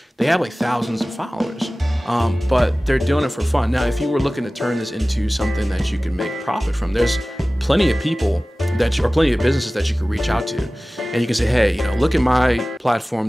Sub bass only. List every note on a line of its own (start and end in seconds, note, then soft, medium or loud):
1.80 1.99 D2 loud
2.19 2.38 F2 medium
2.41 2.58 C2 medium
2.60 2.79 D2 loud
2.81 2.98 A1 medium
3.01 3.19 E2 loud
3.41 3.76 D2 loud
3.80 3.99 A1 medium
5.00 5.36 C2 medium
5.40 6.16 C2 medium
6.61 6.96 A1 loud
7.01 7.19 A#1 medium
7.40 7.75 C2 medium
7.81 7.99 C2 medium
8.21 8.39 D2 loud
8.59 8.78 F2 medium
8.81 8.98 C2 medium
8.99 9.18 D2 medium
9.21 9.37 A1 medium
9.40 9.58 E2 medium
9.79 10.15 D2 loud
10.19 10.38 A1 medium
11.38 11.74 C2 medium
11.79 12.55 C2 medium